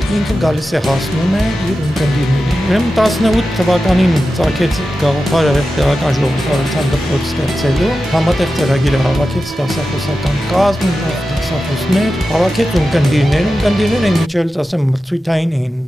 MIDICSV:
0, 0, Header, 1, 5, 480
1, 0, Start_track
1, 0, Tempo, 554529
1, 254, Time_signature, 4, 2, 24, 8
1, 12353, End_track
2, 0, Start_track
2, 0, Title_t, "Lead electric guitar"
2, 0, Program_c, 0, 29
2, 6487, Note_on_c, 0, 76, 78
2, 6714, Note_off_c, 0, 76, 0
2, 6735, Note_on_c, 0, 71, 90
2, 6959, Note_off_c, 0, 71, 0
2, 6981, Note_on_c, 0, 69, 91
2, 7202, Note_off_c, 0, 69, 0
2, 7212, Note_on_c, 0, 67, 85
2, 7670, Note_off_c, 0, 67, 0
2, 7696, Note_on_c, 0, 64, 108
2, 9095, Note_off_c, 0, 64, 0
2, 9616, Note_on_c, 0, 76, 102
2, 10076, Note_off_c, 0, 76, 0
2, 10104, Note_on_c, 0, 74, 87
2, 10210, Note_off_c, 0, 74, 0
2, 10221, Note_on_c, 0, 67, 88
2, 10335, Note_off_c, 0, 67, 0
2, 10335, Note_on_c, 0, 69, 94
2, 10797, Note_off_c, 0, 69, 0
2, 11077, Note_on_c, 0, 79, 101
2, 11179, Note_off_c, 0, 79, 0
2, 11188, Note_on_c, 0, 74, 87
2, 11294, Note_off_c, 0, 74, 0
2, 11311, Note_on_c, 0, 71, 88
2, 11416, Note_off_c, 0, 71, 0
2, 11440, Note_on_c, 0, 79, 117
2, 11541, Note_off_c, 0, 79, 0
2, 11563, Note_on_c, 0, 74, 107
2, 11663, Note_off_c, 0, 74, 0
2, 11673, Note_on_c, 0, 71, 106
2, 11793, Note_off_c, 0, 71, 0
2, 11793, Note_on_c, 0, 74, 101
2, 12353, Note_off_c, 0, 74, 0
2, 12353, End_track
3, 0, Start_track
3, 0, Title_t, "Distorted electric guitar"
3, 0, Program_c, 1, 30
3, 4, Note_on_c, 1, 50, 96
3, 7, Note_on_c, 1, 57, 99
3, 15, Note_on_c, 1, 62, 116
3, 242, Note_off_c, 1, 50, 0
3, 243, Note_off_c, 1, 57, 0
3, 247, Note_off_c, 1, 62, 0
3, 267, Note_on_c, 1, 40, 72
3, 273, Note_on_c, 1, 47, 86
3, 452, Note_off_c, 1, 40, 0
3, 455, Note_off_c, 1, 47, 0
3, 746, Note_on_c, 1, 43, 97
3, 748, Note_on_c, 1, 50, 104
3, 748, Note_on_c, 1, 55, 113
3, 1210, Note_off_c, 1, 43, 0
3, 1211, Note_off_c, 1, 50, 0
3, 1212, Note_off_c, 1, 55, 0
3, 1214, Note_on_c, 1, 45, 92
3, 1224, Note_on_c, 1, 52, 88
3, 1225, Note_on_c, 1, 57, 107
3, 1444, Note_off_c, 1, 45, 0
3, 1450, Note_off_c, 1, 52, 0
3, 1450, Note_off_c, 1, 57, 0
3, 1458, Note_on_c, 1, 40, 69
3, 1458, Note_on_c, 1, 47, 72
3, 1645, Note_off_c, 1, 40, 0
3, 1645, Note_off_c, 1, 47, 0
3, 1696, Note_on_c, 1, 54, 89
3, 1698, Note_on_c, 1, 47, 87
3, 1699, Note_on_c, 1, 59, 99
3, 2164, Note_off_c, 1, 54, 0
3, 2165, Note_off_c, 1, 47, 0
3, 2165, Note_off_c, 1, 59, 0
3, 2174, Note_on_c, 1, 40, 110
3, 2178, Note_on_c, 1, 47, 106
3, 2178, Note_on_c, 1, 52, 105
3, 2877, Note_off_c, 1, 47, 0
3, 2877, Note_off_c, 1, 52, 0
3, 2880, Note_off_c, 1, 40, 0
3, 2880, Note_on_c, 1, 45, 92
3, 2885, Note_on_c, 1, 57, 95
3, 2888, Note_on_c, 1, 52, 97
3, 3353, Note_off_c, 1, 45, 0
3, 3355, Note_off_c, 1, 57, 0
3, 3357, Note_off_c, 1, 52, 0
3, 3370, Note_on_c, 1, 40, 106
3, 3373, Note_on_c, 1, 47, 109
3, 3374, Note_on_c, 1, 52, 103
3, 3587, Note_off_c, 1, 40, 0
3, 3589, Note_off_c, 1, 47, 0
3, 3597, Note_on_c, 1, 40, 65
3, 3600, Note_off_c, 1, 52, 0
3, 3600, Note_on_c, 1, 47, 78
3, 3791, Note_off_c, 1, 40, 0
3, 3792, Note_off_c, 1, 47, 0
3, 3837, Note_on_c, 1, 50, 99
3, 3843, Note_on_c, 1, 57, 90
3, 3846, Note_on_c, 1, 62, 101
3, 4066, Note_off_c, 1, 50, 0
3, 4074, Note_off_c, 1, 57, 0
3, 4075, Note_off_c, 1, 62, 0
3, 4076, Note_on_c, 1, 50, 105
3, 4078, Note_on_c, 1, 43, 87
3, 4081, Note_on_c, 1, 55, 125
3, 4789, Note_off_c, 1, 50, 0
3, 4790, Note_off_c, 1, 43, 0
3, 4792, Note_off_c, 1, 55, 0
3, 4793, Note_on_c, 1, 40, 86
3, 4799, Note_on_c, 1, 47, 85
3, 4800, Note_on_c, 1, 52, 98
3, 5028, Note_off_c, 1, 40, 0
3, 5030, Note_off_c, 1, 47, 0
3, 5031, Note_off_c, 1, 52, 0
3, 5034, Note_on_c, 1, 50, 91
3, 5041, Note_on_c, 1, 57, 90
3, 5045, Note_on_c, 1, 62, 99
3, 5508, Note_off_c, 1, 50, 0
3, 5511, Note_off_c, 1, 57, 0
3, 5513, Note_off_c, 1, 62, 0
3, 5516, Note_on_c, 1, 46, 87
3, 5518, Note_on_c, 1, 58, 102
3, 5519, Note_on_c, 1, 53, 93
3, 5749, Note_off_c, 1, 46, 0
3, 5750, Note_off_c, 1, 53, 0
3, 5750, Note_off_c, 1, 58, 0
3, 5756, Note_on_c, 1, 50, 103
3, 5764, Note_on_c, 1, 57, 87
3, 5764, Note_on_c, 1, 62, 111
3, 5984, Note_on_c, 1, 40, 102
3, 5989, Note_off_c, 1, 50, 0
3, 5991, Note_off_c, 1, 57, 0
3, 5993, Note_off_c, 1, 62, 0
3, 5994, Note_on_c, 1, 52, 104
3, 5995, Note_on_c, 1, 47, 115
3, 6703, Note_off_c, 1, 40, 0
3, 6708, Note_off_c, 1, 47, 0
3, 6708, Note_off_c, 1, 52, 0
3, 6718, Note_on_c, 1, 45, 75
3, 6722, Note_on_c, 1, 52, 91
3, 6727, Note_on_c, 1, 57, 87
3, 7190, Note_off_c, 1, 45, 0
3, 7192, Note_off_c, 1, 52, 0
3, 7194, Note_off_c, 1, 57, 0
3, 7199, Note_on_c, 1, 40, 89
3, 7204, Note_on_c, 1, 47, 95
3, 7208, Note_on_c, 1, 52, 94
3, 7424, Note_off_c, 1, 40, 0
3, 7428, Note_off_c, 1, 47, 0
3, 7434, Note_on_c, 1, 40, 66
3, 7435, Note_off_c, 1, 52, 0
3, 7438, Note_on_c, 1, 47, 70
3, 7628, Note_off_c, 1, 40, 0
3, 7629, Note_off_c, 1, 47, 0
3, 7676, Note_on_c, 1, 50, 95
3, 7678, Note_on_c, 1, 57, 100
3, 7684, Note_on_c, 1, 62, 109
3, 7910, Note_off_c, 1, 50, 0
3, 7911, Note_off_c, 1, 57, 0
3, 7912, Note_on_c, 1, 40, 67
3, 7913, Note_off_c, 1, 62, 0
3, 7922, Note_on_c, 1, 47, 77
3, 8107, Note_off_c, 1, 40, 0
3, 8112, Note_off_c, 1, 47, 0
3, 8385, Note_on_c, 1, 43, 93
3, 8394, Note_on_c, 1, 50, 95
3, 8400, Note_on_c, 1, 55, 107
3, 8866, Note_off_c, 1, 43, 0
3, 8867, Note_off_c, 1, 50, 0
3, 8870, Note_on_c, 1, 45, 82
3, 8873, Note_off_c, 1, 55, 0
3, 8879, Note_on_c, 1, 57, 102
3, 8880, Note_on_c, 1, 52, 89
3, 9108, Note_off_c, 1, 45, 0
3, 9109, Note_on_c, 1, 40, 66
3, 9113, Note_off_c, 1, 52, 0
3, 9113, Note_off_c, 1, 57, 0
3, 9115, Note_on_c, 1, 47, 69
3, 9307, Note_off_c, 1, 40, 0
3, 9310, Note_off_c, 1, 47, 0
3, 9340, Note_on_c, 1, 47, 93
3, 9345, Note_on_c, 1, 54, 89
3, 9353, Note_on_c, 1, 59, 105
3, 9821, Note_off_c, 1, 47, 0
3, 9827, Note_off_c, 1, 54, 0
3, 9829, Note_on_c, 1, 40, 106
3, 9831, Note_off_c, 1, 59, 0
3, 9831, Note_on_c, 1, 47, 108
3, 9839, Note_on_c, 1, 52, 117
3, 10551, Note_off_c, 1, 40, 0
3, 10555, Note_off_c, 1, 52, 0
3, 10560, Note_off_c, 1, 47, 0
3, 10560, Note_on_c, 1, 45, 75
3, 10565, Note_on_c, 1, 52, 100
3, 10569, Note_on_c, 1, 57, 89
3, 11037, Note_off_c, 1, 45, 0
3, 11039, Note_off_c, 1, 52, 0
3, 11041, Note_off_c, 1, 57, 0
3, 11046, Note_on_c, 1, 40, 98
3, 11047, Note_on_c, 1, 47, 99
3, 11053, Note_on_c, 1, 52, 98
3, 11278, Note_off_c, 1, 40, 0
3, 11280, Note_off_c, 1, 47, 0
3, 11283, Note_off_c, 1, 52, 0
3, 11288, Note_on_c, 1, 40, 65
3, 11293, Note_on_c, 1, 47, 70
3, 11480, Note_off_c, 1, 40, 0
3, 11483, Note_off_c, 1, 47, 0
3, 11521, Note_on_c, 1, 50, 82
3, 11527, Note_on_c, 1, 57, 106
3, 11533, Note_on_c, 1, 62, 109
3, 11758, Note_off_c, 1, 50, 0
3, 11761, Note_off_c, 1, 57, 0
3, 11764, Note_off_c, 1, 62, 0
3, 11767, Note_on_c, 1, 43, 112
3, 11770, Note_on_c, 1, 50, 115
3, 11775, Note_on_c, 1, 55, 112
3, 12353, Note_off_c, 1, 43, 0
3, 12353, Note_off_c, 1, 50, 0
3, 12353, Note_off_c, 1, 55, 0
3, 12353, End_track
4, 0, Start_track
4, 0, Title_t, "Picked electric bass"
4, 0, Program_c, 2, 34
4, 23, Note_on_c, 2, 38, 93
4, 242, Note_off_c, 2, 38, 0
4, 259, Note_on_c, 2, 28, 74
4, 479, Note_off_c, 2, 28, 0
4, 739, Note_on_c, 2, 31, 100
4, 1181, Note_off_c, 2, 31, 0
4, 1215, Note_on_c, 2, 33, 101
4, 1435, Note_off_c, 2, 33, 0
4, 1455, Note_on_c, 2, 28, 75
4, 1675, Note_off_c, 2, 28, 0
4, 1694, Note_on_c, 2, 35, 99
4, 2136, Note_off_c, 2, 35, 0
4, 2176, Note_on_c, 2, 28, 87
4, 2854, Note_off_c, 2, 28, 0
4, 2893, Note_on_c, 2, 33, 91
4, 3334, Note_off_c, 2, 33, 0
4, 3370, Note_on_c, 2, 28, 86
4, 3589, Note_off_c, 2, 28, 0
4, 3611, Note_on_c, 2, 28, 87
4, 3829, Note_off_c, 2, 28, 0
4, 3847, Note_on_c, 2, 38, 101
4, 4067, Note_off_c, 2, 38, 0
4, 4082, Note_on_c, 2, 31, 90
4, 4765, Note_off_c, 2, 31, 0
4, 4803, Note_on_c, 2, 28, 103
4, 5024, Note_off_c, 2, 28, 0
4, 5042, Note_on_c, 2, 38, 80
4, 5486, Note_off_c, 2, 38, 0
4, 5523, Note_on_c, 2, 34, 102
4, 5743, Note_off_c, 2, 34, 0
4, 5766, Note_on_c, 2, 38, 86
4, 5984, Note_off_c, 2, 38, 0
4, 6002, Note_on_c, 2, 28, 92
4, 6684, Note_off_c, 2, 28, 0
4, 6726, Note_on_c, 2, 33, 92
4, 7168, Note_off_c, 2, 33, 0
4, 7201, Note_on_c, 2, 28, 88
4, 7422, Note_off_c, 2, 28, 0
4, 7454, Note_on_c, 2, 28, 84
4, 7669, Note_off_c, 2, 28, 0
4, 7682, Note_on_c, 2, 38, 100
4, 7903, Note_off_c, 2, 38, 0
4, 7929, Note_on_c, 2, 28, 75
4, 8147, Note_off_c, 2, 28, 0
4, 8412, Note_on_c, 2, 31, 98
4, 8853, Note_off_c, 2, 31, 0
4, 8884, Note_on_c, 2, 33, 95
4, 9106, Note_off_c, 2, 33, 0
4, 9123, Note_on_c, 2, 28, 70
4, 9345, Note_off_c, 2, 28, 0
4, 9365, Note_on_c, 2, 35, 113
4, 9810, Note_off_c, 2, 35, 0
4, 9844, Note_on_c, 2, 28, 84
4, 10531, Note_off_c, 2, 28, 0
4, 10575, Note_on_c, 2, 33, 105
4, 11018, Note_off_c, 2, 33, 0
4, 11054, Note_on_c, 2, 28, 88
4, 11275, Note_off_c, 2, 28, 0
4, 11293, Note_on_c, 2, 28, 87
4, 11514, Note_off_c, 2, 28, 0
4, 11534, Note_on_c, 2, 38, 91
4, 11755, Note_off_c, 2, 38, 0
4, 11773, Note_on_c, 2, 31, 85
4, 12353, Note_off_c, 2, 31, 0
4, 12353, End_track
5, 0, Start_track
5, 0, Title_t, "Drums"
5, 16, Note_on_c, 9, 36, 105
5, 17, Note_on_c, 9, 49, 62
5, 103, Note_off_c, 9, 36, 0
5, 104, Note_off_c, 9, 49, 0
5, 253, Note_on_c, 9, 49, 73
5, 255, Note_on_c, 9, 36, 84
5, 339, Note_off_c, 9, 49, 0
5, 341, Note_off_c, 9, 36, 0
5, 497, Note_on_c, 9, 49, 72
5, 584, Note_off_c, 9, 49, 0
5, 726, Note_on_c, 9, 49, 95
5, 728, Note_on_c, 9, 38, 116
5, 813, Note_off_c, 9, 49, 0
5, 815, Note_off_c, 9, 38, 0
5, 969, Note_on_c, 9, 49, 63
5, 1056, Note_off_c, 9, 49, 0
5, 1206, Note_on_c, 9, 49, 82
5, 1211, Note_on_c, 9, 36, 96
5, 1293, Note_off_c, 9, 49, 0
5, 1297, Note_off_c, 9, 36, 0
5, 1447, Note_on_c, 9, 49, 63
5, 1533, Note_off_c, 9, 49, 0
5, 1576, Note_on_c, 9, 38, 29
5, 1663, Note_off_c, 9, 38, 0
5, 1697, Note_on_c, 9, 49, 79
5, 1699, Note_on_c, 9, 38, 102
5, 1784, Note_off_c, 9, 49, 0
5, 1785, Note_off_c, 9, 38, 0
5, 1928, Note_on_c, 9, 49, 53
5, 2015, Note_off_c, 9, 49, 0
5, 2171, Note_on_c, 9, 36, 90
5, 2173, Note_on_c, 9, 49, 65
5, 2258, Note_off_c, 9, 36, 0
5, 2260, Note_off_c, 9, 49, 0
5, 2417, Note_on_c, 9, 49, 60
5, 2504, Note_off_c, 9, 49, 0
5, 2645, Note_on_c, 9, 49, 83
5, 2647, Note_on_c, 9, 38, 119
5, 2731, Note_off_c, 9, 49, 0
5, 2733, Note_off_c, 9, 38, 0
5, 2886, Note_on_c, 9, 36, 112
5, 2886, Note_on_c, 9, 49, 65
5, 2972, Note_off_c, 9, 49, 0
5, 2973, Note_off_c, 9, 36, 0
5, 3130, Note_on_c, 9, 49, 81
5, 3217, Note_off_c, 9, 49, 0
5, 3366, Note_on_c, 9, 36, 106
5, 3370, Note_on_c, 9, 49, 62
5, 3453, Note_off_c, 9, 36, 0
5, 3457, Note_off_c, 9, 49, 0
5, 3602, Note_on_c, 9, 49, 83
5, 3603, Note_on_c, 9, 38, 102
5, 3688, Note_off_c, 9, 49, 0
5, 3690, Note_off_c, 9, 38, 0
5, 3841, Note_on_c, 9, 36, 99
5, 3843, Note_on_c, 9, 49, 68
5, 3927, Note_off_c, 9, 36, 0
5, 3930, Note_off_c, 9, 49, 0
5, 4077, Note_on_c, 9, 49, 81
5, 4079, Note_on_c, 9, 36, 92
5, 4164, Note_off_c, 9, 49, 0
5, 4166, Note_off_c, 9, 36, 0
5, 4322, Note_on_c, 9, 49, 70
5, 4408, Note_off_c, 9, 49, 0
5, 4555, Note_on_c, 9, 49, 93
5, 4556, Note_on_c, 9, 38, 118
5, 4641, Note_off_c, 9, 49, 0
5, 4643, Note_off_c, 9, 38, 0
5, 4800, Note_on_c, 9, 36, 91
5, 4801, Note_on_c, 9, 49, 102
5, 4886, Note_off_c, 9, 36, 0
5, 4888, Note_off_c, 9, 49, 0
5, 5038, Note_on_c, 9, 36, 112
5, 5040, Note_on_c, 9, 49, 92
5, 5125, Note_off_c, 9, 36, 0
5, 5127, Note_off_c, 9, 49, 0
5, 5278, Note_on_c, 9, 49, 62
5, 5364, Note_off_c, 9, 49, 0
5, 5398, Note_on_c, 9, 38, 34
5, 5484, Note_off_c, 9, 38, 0
5, 5518, Note_on_c, 9, 38, 58
5, 5605, Note_off_c, 9, 38, 0
5, 5641, Note_on_c, 9, 38, 73
5, 5728, Note_off_c, 9, 38, 0
5, 5758, Note_on_c, 9, 38, 87
5, 5844, Note_off_c, 9, 38, 0
5, 5885, Note_on_c, 9, 38, 88
5, 5972, Note_off_c, 9, 38, 0
5, 6000, Note_on_c, 9, 36, 91
5, 6003, Note_on_c, 9, 49, 72
5, 6003, Note_on_c, 9, 57, 109
5, 6086, Note_off_c, 9, 36, 0
5, 6090, Note_off_c, 9, 49, 0
5, 6090, Note_off_c, 9, 57, 0
5, 6237, Note_on_c, 9, 49, 55
5, 6323, Note_off_c, 9, 49, 0
5, 6475, Note_on_c, 9, 49, 84
5, 6476, Note_on_c, 9, 38, 104
5, 6561, Note_off_c, 9, 49, 0
5, 6563, Note_off_c, 9, 38, 0
5, 6717, Note_on_c, 9, 49, 56
5, 6720, Note_on_c, 9, 36, 100
5, 6804, Note_off_c, 9, 49, 0
5, 6807, Note_off_c, 9, 36, 0
5, 6960, Note_on_c, 9, 49, 80
5, 7046, Note_off_c, 9, 49, 0
5, 7197, Note_on_c, 9, 49, 63
5, 7201, Note_on_c, 9, 36, 104
5, 7283, Note_off_c, 9, 49, 0
5, 7287, Note_off_c, 9, 36, 0
5, 7322, Note_on_c, 9, 38, 30
5, 7409, Note_off_c, 9, 38, 0
5, 7431, Note_on_c, 9, 49, 89
5, 7433, Note_on_c, 9, 38, 120
5, 7518, Note_off_c, 9, 49, 0
5, 7519, Note_off_c, 9, 38, 0
5, 7673, Note_on_c, 9, 49, 63
5, 7680, Note_on_c, 9, 36, 113
5, 7760, Note_off_c, 9, 49, 0
5, 7766, Note_off_c, 9, 36, 0
5, 7918, Note_on_c, 9, 49, 73
5, 7921, Note_on_c, 9, 36, 85
5, 8005, Note_off_c, 9, 49, 0
5, 8008, Note_off_c, 9, 36, 0
5, 8156, Note_on_c, 9, 49, 74
5, 8242, Note_off_c, 9, 49, 0
5, 8396, Note_on_c, 9, 49, 89
5, 8398, Note_on_c, 9, 38, 116
5, 8483, Note_off_c, 9, 49, 0
5, 8484, Note_off_c, 9, 38, 0
5, 8642, Note_on_c, 9, 49, 64
5, 8729, Note_off_c, 9, 49, 0
5, 8886, Note_on_c, 9, 36, 112
5, 8888, Note_on_c, 9, 49, 85
5, 8972, Note_off_c, 9, 36, 0
5, 8975, Note_off_c, 9, 49, 0
5, 9007, Note_on_c, 9, 38, 32
5, 9093, Note_off_c, 9, 38, 0
5, 9120, Note_on_c, 9, 49, 71
5, 9207, Note_off_c, 9, 49, 0
5, 9358, Note_on_c, 9, 49, 87
5, 9359, Note_on_c, 9, 38, 99
5, 9444, Note_off_c, 9, 49, 0
5, 9446, Note_off_c, 9, 38, 0
5, 9600, Note_on_c, 9, 49, 62
5, 9687, Note_off_c, 9, 49, 0
5, 9838, Note_on_c, 9, 49, 67
5, 9844, Note_on_c, 9, 36, 93
5, 9925, Note_off_c, 9, 49, 0
5, 9931, Note_off_c, 9, 36, 0
5, 10079, Note_on_c, 9, 49, 63
5, 10165, Note_off_c, 9, 49, 0
5, 10321, Note_on_c, 9, 49, 79
5, 10322, Note_on_c, 9, 38, 111
5, 10407, Note_off_c, 9, 49, 0
5, 10409, Note_off_c, 9, 38, 0
5, 10567, Note_on_c, 9, 49, 99
5, 10569, Note_on_c, 9, 36, 107
5, 10654, Note_off_c, 9, 49, 0
5, 10655, Note_off_c, 9, 36, 0
5, 10810, Note_on_c, 9, 49, 81
5, 10897, Note_off_c, 9, 49, 0
5, 11046, Note_on_c, 9, 49, 62
5, 11049, Note_on_c, 9, 36, 104
5, 11133, Note_off_c, 9, 49, 0
5, 11135, Note_off_c, 9, 36, 0
5, 11170, Note_on_c, 9, 38, 33
5, 11257, Note_off_c, 9, 38, 0
5, 11290, Note_on_c, 9, 49, 86
5, 11292, Note_on_c, 9, 38, 103
5, 11377, Note_off_c, 9, 49, 0
5, 11379, Note_off_c, 9, 38, 0
5, 11532, Note_on_c, 9, 36, 111
5, 11533, Note_on_c, 9, 49, 61
5, 11619, Note_off_c, 9, 36, 0
5, 11620, Note_off_c, 9, 49, 0
5, 11773, Note_on_c, 9, 36, 103
5, 11775, Note_on_c, 9, 49, 80
5, 11859, Note_off_c, 9, 36, 0
5, 11861, Note_off_c, 9, 49, 0
5, 12006, Note_on_c, 9, 49, 75
5, 12093, Note_off_c, 9, 49, 0
5, 12251, Note_on_c, 9, 49, 91
5, 12252, Note_on_c, 9, 38, 120
5, 12337, Note_off_c, 9, 49, 0
5, 12339, Note_off_c, 9, 38, 0
5, 12353, End_track
0, 0, End_of_file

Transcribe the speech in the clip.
ինքը գալիս է հասնում է իր ունկնդիրներին։ Ուրեմն 18 թվականին ցակեց գաղափարը տեղական ժողովրդավարության դպրոց ստեղծելու, համատեղ ծրագիրը հավաքեց դասախոսական կազմ, լավ դասախոսներ, հավաքեց ունկնդիրներ, ունկնդիրները միջելից ասեմ մրցույթային էին